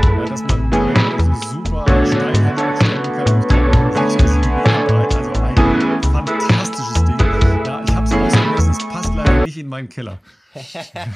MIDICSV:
0, 0, Header, 1, 7, 480
1, 0, Start_track
1, 0, Key_signature, 3, "minor"
1, 0, Tempo, 923077
1, 978, Time_signature, 4, 2, 24, 8
1, 4920, End_track
2, 0, Start_track
2, 0, Title_t, "Ambient pad"
2, 0, Program_c, 0, 92
2, 0, Note_on_c, 0, 57, 76
2, 0, Note_on_c, 0, 80, 70
2, 0, Note_on_c, 0, 83, 69
2, 0, Note_on_c, 0, 88, 84
2, 957, Note_off_c, 0, 83, 0
2, 958, Note_off_c, 0, 57, 0
2, 958, Note_off_c, 0, 80, 0
2, 958, Note_off_c, 0, 88, 0
2, 975, Note_on_c, 0, 85, 70
2, 976, Note_on_c, 0, 71, 76
2, 2877, Note_off_c, 0, 85, 0
2, 2878, Note_off_c, 0, 71, 0
2, 2895, Note_on_c, 0, 88, 86
2, 2896, Note_on_c, 0, 57, 77
2, 2897, Note_on_c, 0, 80, 69
2, 2898, Note_on_c, 0, 83, 71
2, 3849, Note_off_c, 0, 83, 0
2, 3857, Note_on_c, 0, 85, 68
2, 4797, Note_off_c, 0, 88, 0
2, 4798, Note_off_c, 0, 57, 0
2, 4799, Note_off_c, 0, 80, 0
2, 4816, Note_on_c, 0, 69, 70
2, 4817, Note_on_c, 0, 71, 80
2, 4920, Note_off_c, 0, 69, 0
2, 4920, Note_off_c, 0, 71, 0
2, 4920, Note_off_c, 0, 85, 0
2, 4920, End_track
3, 0, Start_track
3, 0, Title_t, "Clean electric guitar"
3, 0, Program_c, 1, 27
3, 0, Note_on_c, 1, 64, 87
3, 0, Note_on_c, 1, 68, 92
3, 0, Note_on_c, 1, 69, 95
3, 0, Note_on_c, 1, 71, 98
3, 136, Note_off_c, 1, 64, 0
3, 137, Note_off_c, 1, 68, 0
3, 137, Note_off_c, 1, 69, 0
3, 138, Note_off_c, 1, 71, 0
3, 493, Note_on_c, 1, 68, 76
3, 494, Note_on_c, 1, 64, 74
3, 494, Note_on_c, 1, 69, 78
3, 498, Note_on_c, 1, 71, 82
3, 618, Note_off_c, 1, 64, 0
3, 619, Note_off_c, 1, 68, 0
3, 620, Note_off_c, 1, 69, 0
3, 620, Note_off_c, 1, 71, 0
3, 972, Note_on_c, 1, 62, 109
3, 975, Note_on_c, 1, 69, 87
3, 975, Note_on_c, 1, 73, 116
3, 1157, Note_off_c, 1, 62, 0
3, 1158, Note_off_c, 1, 69, 0
3, 1158, Note_off_c, 1, 73, 0
3, 1335, Note_on_c, 1, 62, 81
3, 1338, Note_on_c, 1, 69, 69
3, 1342, Note_on_c, 1, 73, 80
3, 1455, Note_off_c, 1, 62, 0
3, 1457, Note_off_c, 1, 69, 0
3, 1458, Note_off_c, 1, 73, 0
3, 1817, Note_on_c, 1, 62, 101
3, 1819, Note_on_c, 1, 69, 96
3, 1821, Note_on_c, 1, 73, 113
3, 2059, Note_off_c, 1, 62, 0
3, 2060, Note_off_c, 1, 69, 0
3, 2061, Note_off_c, 1, 73, 0
3, 2412, Note_on_c, 1, 62, 82
3, 2417, Note_on_c, 1, 69, 65
3, 2417, Note_on_c, 1, 73, 92
3, 2539, Note_off_c, 1, 62, 0
3, 2540, Note_off_c, 1, 69, 0
3, 2541, Note_off_c, 1, 73, 0
3, 2895, Note_on_c, 1, 68, 101
3, 2897, Note_on_c, 1, 64, 99
3, 2897, Note_on_c, 1, 69, 87
3, 2899, Note_on_c, 1, 71, 117
3, 3078, Note_off_c, 1, 64, 0
3, 3079, Note_off_c, 1, 68, 0
3, 3079, Note_off_c, 1, 69, 0
3, 3080, Note_off_c, 1, 71, 0
3, 3259, Note_on_c, 1, 68, 76
3, 3261, Note_on_c, 1, 64, 72
3, 3261, Note_on_c, 1, 69, 80
3, 3264, Note_on_c, 1, 71, 78
3, 3377, Note_off_c, 1, 64, 0
3, 3377, Note_off_c, 1, 68, 0
3, 3378, Note_off_c, 1, 69, 0
3, 3379, Note_off_c, 1, 71, 0
3, 3738, Note_on_c, 1, 64, 97
3, 3738, Note_on_c, 1, 68, 98
3, 3739, Note_on_c, 1, 69, 100
3, 3742, Note_on_c, 1, 71, 100
3, 3979, Note_off_c, 1, 64, 0
3, 3980, Note_off_c, 1, 68, 0
3, 3981, Note_off_c, 1, 69, 0
3, 3981, Note_off_c, 1, 71, 0
3, 4334, Note_on_c, 1, 68, 76
3, 4338, Note_on_c, 1, 69, 76
3, 4339, Note_on_c, 1, 64, 77
3, 4339, Note_on_c, 1, 71, 95
3, 4460, Note_off_c, 1, 64, 0
3, 4460, Note_off_c, 1, 68, 0
3, 4461, Note_off_c, 1, 69, 0
3, 4462, Note_off_c, 1, 71, 0
3, 4817, Note_on_c, 1, 62, 98
3, 4820, Note_on_c, 1, 69, 88
3, 4821, Note_on_c, 1, 73, 118
3, 4920, Note_off_c, 1, 62, 0
3, 4920, Note_off_c, 1, 69, 0
3, 4920, Note_off_c, 1, 73, 0
3, 4920, End_track
4, 0, Start_track
4, 0, Title_t, "Electric grand piano"
4, 0, Program_c, 2, 2
4, 374, Note_on_c, 2, 52, 79
4, 375, Note_on_c, 2, 57, 75
4, 378, Note_on_c, 2, 59, 74
4, 381, Note_on_c, 2, 61, 75
4, 382, Note_on_c, 2, 68, 90
4, 491, Note_off_c, 2, 52, 0
4, 492, Note_off_c, 2, 57, 0
4, 493, Note_off_c, 2, 59, 0
4, 494, Note_off_c, 2, 61, 0
4, 495, Note_off_c, 2, 68, 0
4, 969, Note_on_c, 2, 50, 86
4, 972, Note_on_c, 2, 57, 78
4, 976, Note_on_c, 2, 59, 78
4, 982, Note_on_c, 2, 73, 77
4, 986, Note_on_c, 2, 66, 94
4, 2027, Note_off_c, 2, 50, 0
4, 2029, Note_off_c, 2, 57, 0
4, 2031, Note_off_c, 2, 59, 0
4, 2033, Note_off_c, 2, 73, 0
4, 2035, Note_off_c, 2, 66, 0
4, 2053, Note_on_c, 2, 50, 86
4, 2057, Note_on_c, 2, 57, 76
4, 2059, Note_on_c, 2, 59, 80
4, 2063, Note_on_c, 2, 73, 78
4, 2068, Note_on_c, 2, 80, 94
4, 2866, Note_off_c, 2, 50, 0
4, 2868, Note_off_c, 2, 57, 0
4, 2869, Note_off_c, 2, 59, 0
4, 2871, Note_off_c, 2, 73, 0
4, 2873, Note_off_c, 2, 80, 0
4, 2893, Note_on_c, 2, 52, 92
4, 2896, Note_on_c, 2, 57, 89
4, 2897, Note_on_c, 2, 59, 86
4, 2898, Note_on_c, 2, 61, 85
4, 2902, Note_on_c, 2, 80, 104
4, 3083, Note_off_c, 2, 52, 0
4, 3085, Note_off_c, 2, 57, 0
4, 3085, Note_off_c, 2, 59, 0
4, 3086, Note_off_c, 2, 61, 0
4, 3088, Note_off_c, 2, 80, 0
4, 4216, Note_on_c, 2, 52, 83
4, 4218, Note_on_c, 2, 57, 75
4, 4220, Note_on_c, 2, 59, 75
4, 4223, Note_on_c, 2, 61, 77
4, 4225, Note_on_c, 2, 68, 94
4, 4332, Note_off_c, 2, 52, 0
4, 4333, Note_off_c, 2, 57, 0
4, 4334, Note_off_c, 2, 59, 0
4, 4335, Note_off_c, 2, 61, 0
4, 4337, Note_off_c, 2, 68, 0
4, 4808, Note_on_c, 2, 50, 89
4, 4812, Note_on_c, 2, 57, 80
4, 4816, Note_on_c, 2, 59, 81
4, 4820, Note_on_c, 2, 73, 81
4, 4824, Note_on_c, 2, 66, 99
4, 4920, Note_off_c, 2, 50, 0
4, 4920, Note_off_c, 2, 57, 0
4, 4920, Note_off_c, 2, 59, 0
4, 4920, Note_off_c, 2, 66, 0
4, 4920, Note_off_c, 2, 73, 0
4, 4920, End_track
5, 0, Start_track
5, 0, Title_t, "FM bass"
5, 0, Program_c, 3, 39
5, 16, Note_on_c, 3, 42, 91
5, 94, Note_off_c, 3, 42, 0
5, 258, Note_on_c, 3, 33, 90
5, 376, Note_on_c, 3, 30, 88
5, 384, Note_off_c, 3, 33, 0
5, 452, Note_off_c, 3, 30, 0
5, 618, Note_on_c, 3, 40, 82
5, 693, Note_off_c, 3, 40, 0
5, 858, Note_on_c, 3, 28, 82
5, 933, Note_off_c, 3, 28, 0
5, 976, Note_on_c, 3, 35, 94
5, 1054, Note_off_c, 3, 35, 0
5, 1214, Note_on_c, 3, 44, 81
5, 1293, Note_off_c, 3, 44, 0
5, 1696, Note_on_c, 3, 45, 96
5, 1774, Note_off_c, 3, 45, 0
5, 1821, Note_on_c, 3, 35, 96
5, 1940, Note_on_c, 3, 47, 94
5, 1948, Note_off_c, 3, 35, 0
5, 2016, Note_off_c, 3, 47, 0
5, 2180, Note_on_c, 3, 38, 89
5, 2300, Note_on_c, 3, 35, 91
5, 2308, Note_off_c, 3, 38, 0
5, 2374, Note_off_c, 3, 35, 0
5, 2541, Note_on_c, 3, 45, 82
5, 2614, Note_off_c, 3, 45, 0
5, 2780, Note_on_c, 3, 33, 86
5, 2854, Note_off_c, 3, 33, 0
5, 2896, Note_on_c, 3, 30, 96
5, 2974, Note_off_c, 3, 30, 0
5, 3137, Note_on_c, 3, 37, 82
5, 3214, Note_off_c, 3, 37, 0
5, 3616, Note_on_c, 3, 40, 92
5, 3694, Note_off_c, 3, 40, 0
5, 3744, Note_on_c, 3, 30, 92
5, 3857, Note_on_c, 3, 42, 95
5, 3865, Note_off_c, 3, 30, 0
5, 3934, Note_off_c, 3, 42, 0
5, 4098, Note_on_c, 3, 33, 90
5, 4220, Note_on_c, 3, 30, 90
5, 4228, Note_off_c, 3, 33, 0
5, 4294, Note_off_c, 3, 30, 0
5, 4464, Note_on_c, 3, 40, 85
5, 4536, Note_off_c, 3, 40, 0
5, 4703, Note_on_c, 3, 28, 86
5, 4775, Note_off_c, 3, 28, 0
5, 4818, Note_on_c, 3, 35, 93
5, 4895, Note_off_c, 3, 35, 0
5, 4920, End_track
6, 0, Start_track
6, 0, Title_t, "Muted clean electric guitar strokes"
6, 378, Note_on_c, 9, 29, 32
6, 430, Note_off_c, 9, 29, 0
6, 734, Note_on_c, 9, 29, 31
6, 786, Note_off_c, 9, 29, 0
6, 1575, Note_on_c, 9, 29, 31
6, 1627, Note_off_c, 9, 29, 0
6, 1691, Note_on_c, 9, 29, 84
6, 1743, Note_off_c, 9, 29, 0
6, 2298, Note_on_c, 9, 29, 31
6, 2350, Note_off_c, 9, 29, 0
6, 2654, Note_on_c, 9, 29, 31
6, 2706, Note_off_c, 9, 29, 0
6, 3499, Note_on_c, 9, 29, 31
6, 3551, Note_off_c, 9, 29, 0
6, 3615, Note_on_c, 9, 29, 83
6, 3667, Note_off_c, 9, 29, 0
6, 4220, Note_on_c, 9, 29, 34
6, 4272, Note_off_c, 9, 29, 0
6, 4578, Note_on_c, 9, 29, 32
6, 4630, Note_off_c, 9, 29, 0
6, 4920, End_track
7, 0, Start_track
7, 0, Title_t, "Drums"
7, 17, Note_on_c, 9, 36, 106
7, 18, Note_on_c, 9, 42, 59
7, 18, Note_on_c, 9, 69, 26
7, 69, Note_off_c, 9, 36, 0
7, 70, Note_off_c, 9, 42, 0
7, 70, Note_off_c, 9, 69, 0
7, 141, Note_on_c, 9, 42, 36
7, 193, Note_off_c, 9, 42, 0
7, 258, Note_on_c, 9, 42, 86
7, 258, Note_on_c, 9, 69, 59
7, 259, Note_on_c, 9, 36, 54
7, 310, Note_off_c, 9, 42, 0
7, 310, Note_off_c, 9, 69, 0
7, 311, Note_off_c, 9, 36, 0
7, 381, Note_on_c, 9, 42, 36
7, 381, Note_on_c, 9, 69, 33
7, 433, Note_off_c, 9, 42, 0
7, 433, Note_off_c, 9, 69, 0
7, 498, Note_on_c, 9, 38, 110
7, 498, Note_on_c, 9, 42, 58
7, 498, Note_on_c, 9, 69, 25
7, 550, Note_off_c, 9, 38, 0
7, 550, Note_off_c, 9, 42, 0
7, 550, Note_off_c, 9, 69, 0
7, 622, Note_on_c, 9, 42, 36
7, 674, Note_off_c, 9, 42, 0
7, 740, Note_on_c, 9, 42, 83
7, 740, Note_on_c, 9, 69, 56
7, 792, Note_off_c, 9, 42, 0
7, 792, Note_off_c, 9, 69, 0
7, 861, Note_on_c, 9, 42, 35
7, 861, Note_on_c, 9, 69, 32
7, 913, Note_off_c, 9, 42, 0
7, 913, Note_off_c, 9, 69, 0
7, 977, Note_on_c, 9, 36, 107
7, 979, Note_on_c, 9, 42, 59
7, 979, Note_on_c, 9, 69, 26
7, 1029, Note_off_c, 9, 36, 0
7, 1031, Note_off_c, 9, 42, 0
7, 1031, Note_off_c, 9, 69, 0
7, 1103, Note_on_c, 9, 38, 35
7, 1103, Note_on_c, 9, 42, 36
7, 1155, Note_off_c, 9, 38, 0
7, 1155, Note_off_c, 9, 42, 0
7, 1220, Note_on_c, 9, 42, 80
7, 1220, Note_on_c, 9, 69, 59
7, 1272, Note_off_c, 9, 42, 0
7, 1272, Note_off_c, 9, 69, 0
7, 1342, Note_on_c, 9, 42, 36
7, 1342, Note_on_c, 9, 69, 33
7, 1394, Note_off_c, 9, 42, 0
7, 1394, Note_off_c, 9, 69, 0
7, 1459, Note_on_c, 9, 38, 109
7, 1459, Note_on_c, 9, 42, 59
7, 1459, Note_on_c, 9, 69, 26
7, 1511, Note_off_c, 9, 38, 0
7, 1511, Note_off_c, 9, 42, 0
7, 1511, Note_off_c, 9, 69, 0
7, 1583, Note_on_c, 9, 42, 35
7, 1635, Note_off_c, 9, 42, 0
7, 1700, Note_on_c, 9, 42, 83
7, 1700, Note_on_c, 9, 69, 61
7, 1752, Note_off_c, 9, 42, 0
7, 1752, Note_off_c, 9, 69, 0
7, 1821, Note_on_c, 9, 36, 97
7, 1823, Note_on_c, 9, 42, 34
7, 1823, Note_on_c, 9, 69, 34
7, 1873, Note_off_c, 9, 36, 0
7, 1875, Note_off_c, 9, 42, 0
7, 1875, Note_off_c, 9, 69, 0
7, 1940, Note_on_c, 9, 36, 106
7, 1941, Note_on_c, 9, 42, 61
7, 1941, Note_on_c, 9, 69, 26
7, 1992, Note_off_c, 9, 36, 0
7, 1993, Note_off_c, 9, 42, 0
7, 1993, Note_off_c, 9, 69, 0
7, 2063, Note_on_c, 9, 42, 36
7, 2115, Note_off_c, 9, 42, 0
7, 2180, Note_on_c, 9, 36, 97
7, 2180, Note_on_c, 9, 42, 84
7, 2180, Note_on_c, 9, 69, 61
7, 2232, Note_off_c, 9, 36, 0
7, 2232, Note_off_c, 9, 42, 0
7, 2232, Note_off_c, 9, 69, 0
7, 2303, Note_on_c, 9, 42, 37
7, 2303, Note_on_c, 9, 69, 36
7, 2355, Note_off_c, 9, 42, 0
7, 2355, Note_off_c, 9, 69, 0
7, 2421, Note_on_c, 9, 38, 114
7, 2421, Note_on_c, 9, 42, 59
7, 2421, Note_on_c, 9, 69, 26
7, 2473, Note_off_c, 9, 38, 0
7, 2473, Note_off_c, 9, 42, 0
7, 2473, Note_off_c, 9, 69, 0
7, 2541, Note_on_c, 9, 42, 37
7, 2593, Note_off_c, 9, 42, 0
7, 2654, Note_on_c, 9, 36, 52
7, 2657, Note_on_c, 9, 42, 81
7, 2657, Note_on_c, 9, 69, 58
7, 2706, Note_off_c, 9, 36, 0
7, 2709, Note_off_c, 9, 42, 0
7, 2709, Note_off_c, 9, 69, 0
7, 2780, Note_on_c, 9, 42, 35
7, 2780, Note_on_c, 9, 69, 36
7, 2832, Note_off_c, 9, 42, 0
7, 2832, Note_off_c, 9, 69, 0
7, 2895, Note_on_c, 9, 36, 104
7, 2897, Note_on_c, 9, 42, 61
7, 2897, Note_on_c, 9, 69, 26
7, 2947, Note_off_c, 9, 36, 0
7, 2949, Note_off_c, 9, 42, 0
7, 2949, Note_off_c, 9, 69, 0
7, 3019, Note_on_c, 9, 42, 38
7, 3071, Note_off_c, 9, 42, 0
7, 3135, Note_on_c, 9, 42, 84
7, 3135, Note_on_c, 9, 69, 61
7, 3187, Note_off_c, 9, 42, 0
7, 3187, Note_off_c, 9, 69, 0
7, 3259, Note_on_c, 9, 42, 36
7, 3259, Note_on_c, 9, 69, 37
7, 3311, Note_off_c, 9, 42, 0
7, 3311, Note_off_c, 9, 69, 0
7, 3376, Note_on_c, 9, 38, 106
7, 3376, Note_on_c, 9, 42, 64
7, 3376, Note_on_c, 9, 69, 29
7, 3428, Note_off_c, 9, 38, 0
7, 3428, Note_off_c, 9, 42, 0
7, 3428, Note_off_c, 9, 69, 0
7, 3498, Note_on_c, 9, 42, 37
7, 3550, Note_off_c, 9, 42, 0
7, 3615, Note_on_c, 9, 42, 85
7, 3615, Note_on_c, 9, 69, 65
7, 3667, Note_off_c, 9, 42, 0
7, 3667, Note_off_c, 9, 69, 0
7, 3739, Note_on_c, 9, 42, 36
7, 3739, Note_on_c, 9, 69, 37
7, 3744, Note_on_c, 9, 36, 90
7, 3791, Note_off_c, 9, 42, 0
7, 3791, Note_off_c, 9, 69, 0
7, 3796, Note_off_c, 9, 36, 0
7, 3855, Note_on_c, 9, 42, 64
7, 3855, Note_on_c, 9, 69, 28
7, 3857, Note_on_c, 9, 36, 113
7, 3907, Note_off_c, 9, 42, 0
7, 3907, Note_off_c, 9, 69, 0
7, 3909, Note_off_c, 9, 36, 0
7, 3978, Note_on_c, 9, 42, 37
7, 4030, Note_off_c, 9, 42, 0
7, 4094, Note_on_c, 9, 42, 88
7, 4094, Note_on_c, 9, 69, 63
7, 4099, Note_on_c, 9, 36, 52
7, 4146, Note_off_c, 9, 42, 0
7, 4146, Note_off_c, 9, 69, 0
7, 4151, Note_off_c, 9, 36, 0
7, 4219, Note_on_c, 9, 42, 38
7, 4219, Note_on_c, 9, 69, 38
7, 4271, Note_off_c, 9, 42, 0
7, 4271, Note_off_c, 9, 69, 0
7, 4334, Note_on_c, 9, 38, 108
7, 4334, Note_on_c, 9, 42, 63
7, 4334, Note_on_c, 9, 69, 28
7, 4386, Note_off_c, 9, 38, 0
7, 4386, Note_off_c, 9, 42, 0
7, 4386, Note_off_c, 9, 69, 0
7, 4457, Note_on_c, 9, 42, 39
7, 4509, Note_off_c, 9, 42, 0
7, 4575, Note_on_c, 9, 42, 84
7, 4575, Note_on_c, 9, 69, 62
7, 4627, Note_off_c, 9, 42, 0
7, 4627, Note_off_c, 9, 69, 0
7, 4697, Note_on_c, 9, 42, 37
7, 4697, Note_on_c, 9, 69, 36
7, 4749, Note_off_c, 9, 42, 0
7, 4749, Note_off_c, 9, 69, 0
7, 4816, Note_on_c, 9, 42, 64
7, 4816, Note_on_c, 9, 69, 27
7, 4818, Note_on_c, 9, 36, 109
7, 4868, Note_off_c, 9, 42, 0
7, 4868, Note_off_c, 9, 69, 0
7, 4870, Note_off_c, 9, 36, 0
7, 4920, End_track
0, 0, End_of_file